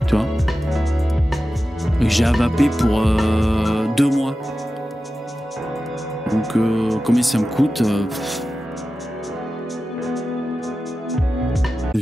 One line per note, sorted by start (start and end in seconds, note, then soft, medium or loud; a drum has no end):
0.00 0.66 F#3 medium
0.00 0.69 B3 medium
0.00 1.86 A4 medium
0.00 1.86 D5 medium
0.00 1.86 F#5 medium
0.00 3.70 B5 medium
0.00 kick loud
0.05 0.71 E4 medium
0.25 1.17 D2 loud
0.39 kick loud
0.39 shaker medium
0.48 cross-stick loud
0.67 1.84 F#3 medium
0.71 1.86 B3 medium
0.71 shaker soft
0.75 1.88 E4 loud
0.86 shaker medium
1.18 1.63 D2 medium
1.18 kick loud
1.32 cross-stick medium
1.32 shaker medium
1.56 kick medium
1.56 shaker soft
1.64 2.10 E2 medium
1.79 shaker medium
1.84 2.52 G#3 medium
1.84 2.56 B3 medium
1.84 3.72 G#4 medium
1.84 3.71 B4 medium
1.84 3.72 E5 medium
1.84 kick loud
1.92 2.58 E4 medium
2.11 2.82 E2 loud
2.25 kick loud
2.25 shaker medium
2.34 cross-stick loud
2.54 3.13 G#3 medium
2.54 3.16 B3 medium
2.54 shaker soft
2.62 3.18 E4 loud
2.72 shaker medium
2.81 2.94 B1 medium
2.81 claves medium
3.04 3.73 E2 medium
3.04 kick loud
3.15 3.70 G#3 medium
3.15 3.72 B3 medium
3.15 cross-stick medium
3.15 claves medium
3.15 shaker medium
3.22 3.74 E4 medium
3.42 kick medium
3.42 shaker soft
3.65 claves medium
3.65 shaker medium
3.70 4.38 D3 medium
3.74 5.58 D3 medium
3.74 4.41 B3 medium
3.74 4.43 C#4 medium
3.74 7.43 B4 medium
3.74 5.58 C#5 medium
3.74 5.59 F#5 medium
4.11 shaker soft
4.40 5.56 D3 medium
4.44 5.58 B3 medium
4.44 shaker soft
4.48 5.60 C#4 medium
4.58 shaker soft
5.05 shaker medium
5.28 shaker soft
5.51 shaker soft
5.56 6.24 C#2 medium
5.56 6.27 E3 medium
5.56 7.44 C#4 medium
5.56 7.44 G#4 medium
5.56 7.44 E5 medium
5.61 6.28 G#3 medium
5.61 6.30 B3 medium
5.97 shaker soft
6.26 7.42 C#2 medium
6.26 7.43 E3 medium
6.26 shaker soft
6.31 7.44 G#3 medium
6.31 7.46 B3 medium
6.44 shaker soft
6.90 shaker soft
7.14 shaker soft
7.37 shaker medium
7.43 8.10 D2 medium
7.43 8.13 E3 medium
7.43 11.14 B3 medium
7.43 9.30 F#4 medium
7.43 9.30 A4 medium
7.43 9.30 D5 medium
7.48 8.15 F#3 medium
7.48 8.16 B3 medium
7.84 shaker medium
8.11 9.28 D2 medium
8.11 9.26 E3 medium
8.16 9.30 F#3 medium
8.16 9.32 B3 loud
8.16 shaker soft
8.30 shaker soft
8.77 shaker soft
9.00 shaker soft
9.23 shaker medium
9.28 9.96 E3 medium
9.32 9.99 G#3 medium
9.32 11.17 E4 medium
9.32 11.16 G#4 medium
9.32 11.16 E5 medium
9.36 10.01 B3 medium
9.70 shaker soft
9.98 10.58 E3 medium
10.02 10.60 G#3 medium
10.02 10.62 B3 loud
10.02 shaker soft
10.16 shaker medium
10.59 11.14 E3 medium
10.59 shaker soft
10.63 11.16 G#3 medium
10.63 11.17 B3 medium
10.86 shaker soft
11.09 shaker soft
11.14 11.82 D3 medium
11.14 11.93 D3 medium
11.14 11.93 B4 medium
11.14 11.93 C#5 medium
11.14 11.93 F#5 medium
11.18 11.86 B3 medium
11.18 kick loud
11.22 11.88 C#4 medium
11.41 11.93 B1 loud
11.56 kick loud
11.56 shaker medium
11.64 cross-stick loud
11.79 shaker soft
11.83 11.93 D3 medium
11.83 11.93 B3 medium